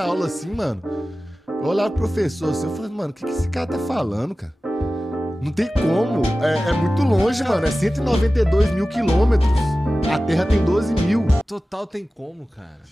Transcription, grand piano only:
0.03 0.33 D4 soft
0.03 0.33 D#4 medium
0.03 0.34 G4 soft
0.03 0.34 A#4 medium
0.83 0.98 D4 soft
0.83 0.98 D#4 soft
0.83 0.99 G4 soft
0.83 0.99 A4 soft
1.48 2.21 C4 medium
1.48 2.21 D#4 soft
1.48 2.22 G4 soft
1.48 2.22 A4 medium
2.42 2.72 C4 medium
2.42 2.72 D#4 medium
2.42 2.73 G4 medium
2.42 2.73 A4 medium
3.22 3.36 C4 medium
3.22 3.36 D4 medium
3.22 3.37 F4 medium
3.22 3.37 A4 medium
3.68 3.83 C4 medium
3.68 3.83 D4 medium
3.68 3.84 F4 medium
3.68 3.84 A4 medium
4.64 5.09 C4 medium
4.64 5.09 D#4 medium
4.64 5.10 G4 medium
4.64 5.10 A4 medium
5.12 5.26 C4 medium
5.12 5.26 D#4 soft
5.12 5.27 G4 soft
5.12 5.27 A4 medium
5.61 5.77 D#5 medium
5.76 6.49 C4 medium
5.76 6.49 D4 medium
5.76 6.49 F4 medium
5.76 6.50 A4 medium
5.76 6.06 D5 medium
6.09 6.23 F5 medium
6.24 6.57 G5 medium
6.56 6.70 A#5 medium
6.70 7.18 C4 medium
6.70 7.18 D4 medium
6.70 7.19 F4 medium
6.70 7.19 C5 medium
6.70 7.20 A5 medium
7.18 7.51 F#5 medium
7.52 8.49 D5 medium
7.98 8.12 C#4 medium
7.98 8.12 D4 soft
7.98 8.12 F#4 soft
7.98 8.12 G#4 medium
8.46 8.60 E5 medium
8.64 8.92 D5 medium
8.94 8.99 F5 medium
9.06 9.80 A3 medium
9.06 9.81 D4 medium
9.06 9.81 F4 soft
9.06 9.81 G4 medium
9.11 9.18 G5 medium
9.43 9.56 A#5 medium
9.58 10.05 A5 medium
9.85 10.46 A3 medium
9.85 10.46 C4 medium
9.85 10.47 D#4 medium
9.85 10.47 G4 medium
10.05 10.34 F5 medium
10.37 11.34 D5 medium
10.49 11.23 A3 medium
10.49 11.24 C4 medium
10.49 11.23 D#4 medium
10.49 11.24 G4 medium
11.27 11.41 A3 medium
11.27 11.41 C4 medium
11.27 11.41 D4 medium
11.27 11.41 G4 medium
11.32 11.41 F5 medium

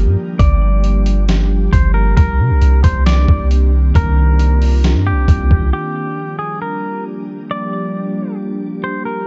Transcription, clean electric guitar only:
0.39 1.24 D5 loud
1.73 1.94 C5 medium
1.94 2.16 A#4 medium
2.17 2.80 A#4 loud
2.84 3.05 C5 medium
3.06 3.48 D5 medium
3.96 5.03 A#4 loud
5.07 5.69 G4 medium
5.73 6.36 G4 loud
6.39 6.60 G#4 medium
6.62 7.04 A#4 medium
7.51 8.36 D5 loud
8.84 9.05 C5 medium
9.05 9.26 A#4 medium

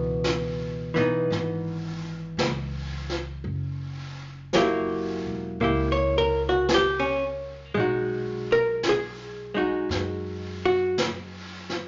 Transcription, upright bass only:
0.00 0.92 C#2 medium
0.96 1.28 B1 medium
1.30 2.34 G#1 medium
2.37 3.41 C#2 medium
3.44 5.22 F#1 medium
5.25 5.57 E1 medium
5.60 7.71 C#2 medium
7.75 9.86 B1 medium
9.89 11.87 F#2 medium

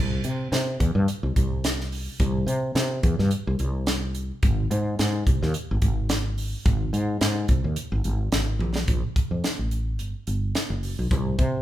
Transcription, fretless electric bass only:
0.00 0.20 C2 medium
0.25 0.48 C3 medium
0.52 0.76 C3 medium
0.80 0.93 E2 medium
0.95 1.06 G2 medium
1.23 1.34 C2 medium
1.36 2.08 C2 medium
2.20 2.44 C2 medium
2.47 2.71 C3 medium
2.75 2.99 C3 medium
3.03 3.16 E2 medium
3.19 3.30 G2 medium
3.47 3.58 C2 medium
3.60 4.31 C2 medium
4.43 4.67 G#1 medium
4.71 4.95 G#2 loud
4.99 5.23 G#2 medium
5.26 5.40 C2 medium
5.43 5.53 D#2 loud
5.71 5.81 G#1 medium
5.82 6.53 G#1 medium
6.65 6.89 G#1 medium
6.93 7.17 G#2 medium
7.21 7.45 G#2 medium
7.49 7.62 C2 medium
7.64 7.75 D#2 medium
7.92 8.03 G#1 loud
8.05 8.29 G#1 medium
8.32 8.58 G#1 medium
8.59 8.85 A#1 medium
8.88 9.01 A#1 medium
9.16 muted fretless electric bass stroke soft
9.31 9.42 F2 medium
9.59 9.99 A1 medium
9.99 10.13 G1 medium
10.27 10.51 G1 medium
10.70 10.94 F#1 medium
10.99 11.09 B1 medium
11.11 11.35 C2 medium
11.39 11.62 C3 medium

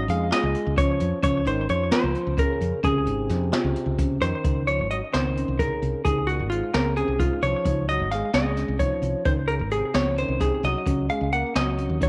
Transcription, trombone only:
0.08 0.30 G#3 medium
0.31 0.74 G#3 medium
0.77 1.20 F3 medium
1.22 1.44 F3 medium
1.45 1.67 D#3 medium
1.69 1.90 F3 medium
1.92 2.35 F3 medium
2.38 2.80 C#3 medium
2.83 4.17 C3 medium
4.21 4.63 D#3 medium
4.67 4.88 F3 medium
4.91 5.01 F#3 medium
5.12 5.55 D#3 medium
5.59 6.02 C#3 medium
6.04 6.26 C3 medium
6.28 6.49 A#2 medium
6.50 6.72 G#2 medium
6.73 6.95 C#3 medium
6.97 7.18 C3 medium
7.19 7.41 G#2 medium
7.43 7.85 F3 medium
7.89 8.10 F#3 medium
8.11 8.33 G#3 medium
8.34 8.77 G#3 medium
8.79 9.22 F3 medium
9.26 9.36 D#3 medium
9.49 9.59 C#3 medium
9.72 9.93 C3 medium
9.95 10.16 F3 medium
10.19 10.40 D#3 medium
10.41 10.62 C3 medium
10.64 11.06 F#3 medium
11.09 11.31 G#3 medium
11.31 11.53 A#3 medium
11.56 11.98 F#3 medium
12.01 12.08 F#3 medium

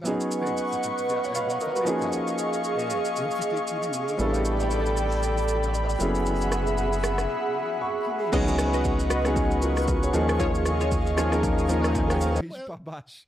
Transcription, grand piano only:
0.04 1.82 F#3 medium
0.04 1.82 B3 medium
0.04 1.83 C#4 medium
0.04 1.83 D#4 medium
0.04 1.08 G#4 medium
1.24 1.35 C#5 medium
1.24 1.34 F#5 medium
1.35 1.60 B4 medium
1.35 1.59 F5 medium
1.61 1.75 A#4 medium
1.61 1.75 D#5 medium
1.76 2.01 F#4 medium
1.76 2.00 B4 medium
1.85 3.89 F3 medium
1.85 3.89 A#3 medium
1.85 3.89 C#4 medium
1.85 3.90 D#4 medium
1.85 3.90 G#4 medium
4.17 5.96 G3 medium
4.17 5.96 B3 medium
4.17 5.97 D4 medium
4.17 5.97 E4 medium
4.17 5.98 A4 medium
5.99 8.02 F#3 medium
5.99 6.07 A#3 medium
5.99 8.03 C#4 medium
5.99 8.04 E4 medium
5.99 8.04 G#4 medium
6.06 8.06 B3 medium
7.81 8.29 C#6 medium
8.32 9.06 F#3 loud
8.32 9.06 B3 medium
8.32 9.06 C#4 medium
8.32 9.06 D#4 medium
8.32 9.07 G#4 loud
9.24 9.55 F#3 medium
9.24 9.55 B3 medium
9.24 9.56 C#4 medium
9.24 9.56 D#4 medium
9.24 9.37 G#4 medium
9.62 9.87 F4 medium
9.62 9.87 A#4 medium
9.88 10.03 F#4 medium
9.88 10.02 B4 medium
10.03 10.13 G#4 medium
10.03 10.28 C#5 medium
10.13 10.97 F3 medium
10.13 10.97 A#3 medium
10.13 10.98 C#4 medium
10.13 10.98 D#4 medium
10.13 10.98 G#4 loud
11.17 11.29 F3 medium
11.17 11.29 A#3 medium
11.17 11.29 C#4 medium
11.17 11.30 D#4 medium
11.17 11.30 G#4 medium
11.32 11.62 F3 medium
11.32 11.62 A#3 medium
11.32 11.63 C#4 medium
11.32 11.63 D#4 medium
11.32 11.63 A#4 medium
11.68 12.32 F3 medium
11.68 12.33 A#3 medium
11.68 12.33 C#4 medium
11.68 12.33 D#4 medium
11.68 11.95 A#4 medium
11.95 12.10 D#5 medium
11.95 12.09 G#5 medium
12.10 12.21 C#5 medium
12.10 12.20 G5 medium
12.21 12.35 C5 medium
12.21 12.35 F5 medium
12.36 12.41 A#4 medium
12.36 12.41 D#5 medium

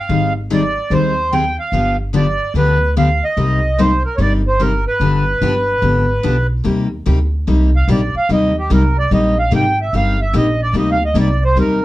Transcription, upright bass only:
0.09 0.75 G#1 medium
0.90 1.56 D#2 medium
1.72 2.38 G1 medium
2.54 3.20 D2 medium
3.37 4.02 C2 medium
4.18 4.84 G1 medium
5.00 5.33 G1 medium
5.41 5.76 G1 medium
5.82 6.17 G#1 medium
6.24 6.59 B1 medium
6.65 7.05 D#2 medium
7.07 7.46 D2 medium
7.48 7.87 C2 medium
7.88 8.12 A#1 medium
8.14 muted upright bass stroke soft
8.29 8.69 D#2 medium
8.70 9.10 C2 medium
9.11 9.51 A#1 medium
9.52 9.92 G#1 medium
9.93 10.33 G1 medium
10.33 10.73 A#1 medium
10.73 11.14 D2 medium
11.14 11.55 C2 medium
11.56 11.85 D#2 medium

